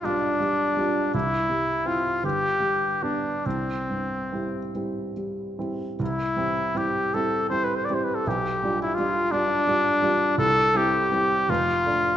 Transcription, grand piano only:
0.00 1.09 B1 soft
0.00 1.16 B2 soft
0.00 0.04 G3 soft
0.00 0.05 D4 soft
0.00 0.05 F4 soft
0.04 0.37 G3 soft
0.04 0.37 D4 soft
0.04 0.37 F4 soft
0.40 0.75 G3 soft
0.77 1.10 G3 soft
0.77 1.11 D4 soft
0.77 1.11 F4 soft
1.14 2.21 C2 soft
1.49 2.08 G3 soft
1.85 2.19 C4 soft
1.85 2.20 E4 soft
2.23 3.41 G1 soft
2.60 3.26 G3 soft
3.02 3.41 B3 soft
3.02 3.41 D4 soft
3.46 5.97 C2 soft
3.89 4.58 G2 soft
4.32 4.71 G3 soft
4.32 4.71 C4 soft
4.32 4.71 E4 soft
4.75 5.13 G3 soft
4.75 5.13 C4 soft
4.75 5.13 E4 soft
5.17 5.57 G3 soft
5.59 5.96 G3 soft
5.59 5.96 C4 soft
5.59 5.96 E4 soft
5.99 6.37 C2 soft
6.36 6.71 G3 soft
6.36 6.72 C4 soft
6.36 6.72 E4 soft
6.75 7.09 G3 soft
6.75 7.09 C4 soft
6.75 7.10 E4 soft
7.14 7.47 G3 soft
7.14 7.48 C4 soft
7.14 7.48 E4 soft
7.51 7.85 G3 soft
7.51 7.85 C4 soft
7.51 7.85 E4 soft
7.90 8.23 G3 soft
7.90 8.23 C4 soft
7.90 8.23 E4 soft
8.27 8.61 B1 soft
8.63 8.94 G3 soft
8.63 8.94 D4 soft
8.63 8.95 F4 soft
8.98 9.29 G3 soft
8.98 9.29 D4 soft
8.98 9.29 F4 soft
9.32 9.64 G3 soft
9.32 9.64 D4 soft
9.32 9.64 F4 soft
9.67 9.99 G3 soft
9.67 9.99 D4 soft
9.67 9.99 F4 soft
10.02 10.34 G3 soft
10.02 10.34 D4 soft
10.02 10.35 F4 soft
10.38 10.73 C2 medium
10.74 11.08 G3 soft
10.74 11.08 C4 soft
10.74 11.08 E4 soft
11.12 11.45 G3 soft
11.12 11.45 C4 soft
11.12 11.45 E4 soft
11.49 11.86 F1 medium
11.86 12.16 A3 soft
11.86 12.16 D4 soft

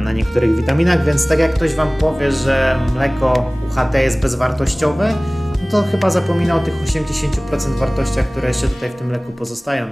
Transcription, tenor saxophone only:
0.24 0.58 A#4 medium
0.62 0.70 A4 medium
0.69 1.58 A#4 medium
1.57 2.04 G4 medium
2.03 4.24 D#4 medium
5.12 5.58 G#4 medium
5.56 6.91 G4 medium
6.89 7.36 D#4 medium
7.35 9.57 A#3 medium

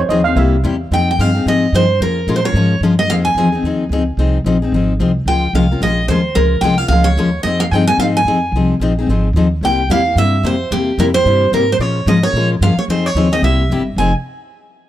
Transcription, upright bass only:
0.09 0.35 D#2 medium
0.36 0.63 C2 loud
0.64 0.90 E2 medium
0.91 1.18 F2 medium
1.18 1.45 G2 medium
1.46 1.72 G#2 medium
1.72 1.99 G2 medium
2.00 2.26 F2 medium
2.27 2.53 A#2 medium
2.54 2.80 G#2 medium
2.81 3.08 G2 medium
3.08 3.34 F2 medium
3.35 3.62 E2 medium
3.63 3.89 D#2 medium
3.89 4.17 C#2 medium
4.17 4.44 C2 medium
4.44 4.71 A#1 medium
4.72 4.99 G#1 medium
5.00 5.25 C2 medium
5.26 5.53 C#2 medium
5.53 5.80 C2 medium
5.81 6.07 A#1 medium
6.08 6.35 D#2 medium
6.36 6.61 C#2 medium
6.61 6.88 C2 medium
6.89 7.16 C#2 medium
7.17 7.44 D#2 medium
7.44 7.71 F2 medium
7.71 7.97 G2 medium
7.98 8.24 G#2 medium
8.25 8.51 F2 medium
8.52 8.79 C2 medium
8.80 9.06 A#1 medium
9.07 9.33 G#1 medium
9.33 9.61 D#2 medium
9.61 9.88 C2 medium
9.89 10.15 E2 medium
10.16 10.43 G2 medium
10.43 10.70 F2 medium
10.71 10.97 E2 medium
10.98 11.24 F2 medium
11.25 11.51 G2 medium
11.52 11.78 G#2 medium
11.79 12.06 A#2 medium
12.06 12.32 G#2 medium
12.33 12.60 A#2 medium
12.61 12.76 G2 medium
12.77 muted upright bass stroke soft
12.88 13.14 F2 medium
13.15 13.41 D#2 medium
13.42 13.69 C2 medium
13.70 13.96 G1 medium
13.96 14.12 F1 medium

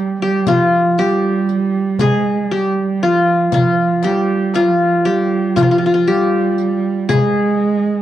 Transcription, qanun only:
0.00 0.22 G4 medium
0.22 0.98 G4 medium
0.48 1.83 F4 medium
0.99 2.07 G4 medium
2.01 2.57 G#4 medium
2.51 3.77 G4 medium
3.03 3.54 F4 medium
3.54 4.55 F4 medium
4.04 5.05 G4 medium
4.55 5.55 F4 medium
5.05 6.07 G4 medium
5.56 5.62 F4 medium
5.62 5.70 F4 medium
5.71 5.78 F4 medium
5.78 5.85 F4 medium
5.86 5.93 F4 medium
5.94 7.28 F4 medium
6.07 7.15 G4 medium
7.09 8.02 G#4 medium

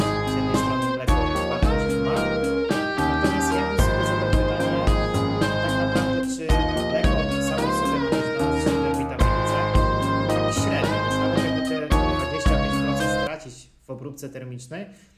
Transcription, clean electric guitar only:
0.00 0.17 D#4 medium
0.26 0.44 C4 medium
0.53 0.90 C4 medium
1.07 1.44 F4 medium
1.62 1.80 D#4 medium
1.89 2.07 C#4 medium
2.16 2.34 D#4 medium
2.43 2.61 C#4 medium
2.71 2.88 D#4 medium
2.98 3.15 C#4 medium
3.24 3.60 C#4 medium
3.79 4.15 F4 medium
4.33 4.51 D#4 medium
4.59 4.78 C#4 medium
4.87 5.05 D#4 medium
5.14 5.32 C#4 medium
5.41 5.59 D#4 medium
5.68 5.86 C4 medium
5.95 6.31 C4 medium
6.50 6.86 F4 medium
7.04 7.22 D#4 medium
7.30 7.49 C#4 medium
7.58 7.76 D#4 medium
7.85 8.03 C#4 medium
8.12 8.30 D#4 medium
8.40 8.57 C#4 medium
8.67 9.03 C#4 medium
9.20 9.56 F4 medium
9.75 9.93 D#4 medium
10.02 10.20 C#4 medium
10.29 10.47 D#4 medium
10.56 10.74 C#4 medium
10.83 11.01 D#4 medium
11.10 11.28 C4 medium
11.37 11.73 C4 medium
11.92 12.28 F4 medium
12.46 12.64 D#4 medium
12.73 12.91 C#4 medium
13.00 13.18 D#4 medium

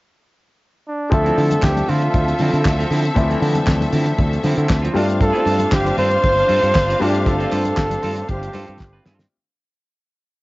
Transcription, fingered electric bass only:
1.12 1.30 D2 loud
1.38 1.56 D3 loud
1.63 1.81 D2 loud
1.89 2.07 D3 medium
2.14 2.32 D2 loud
2.40 2.49 D3 medium
2.53 2.62 D3 medium
2.66 2.83 D2 medium
2.91 3.09 D3 medium
3.17 3.34 D2 loud
3.42 3.60 D3 medium
3.67 3.85 D2 medium
3.93 4.11 D3 medium
4.19 4.37 D2 medium
4.44 4.54 D3 medium
4.58 4.66 D3 loud
4.70 4.88 D2 medium
4.95 5.31 G2 medium
5.46 5.64 G2 medium
5.72 5.90 G1 loud
5.98 6.16 G2 medium
6.24 6.42 G1 medium
6.49 6.59 G2 medium
6.63 6.71 G2 medium
6.75 6.93 G1 loud
7.01 7.28 G2 medium
7.26 7.44 G1 medium
7.52 7.70 G2 loud
7.78 7.96 G1 medium
8.03 8.21 G2 medium
8.29 8.47 G1 medium
8.55 8.64 G2 medium
8.69 8.77 G2 medium
8.81 8.99 G1 loud
9.06 9.24 G2 loud

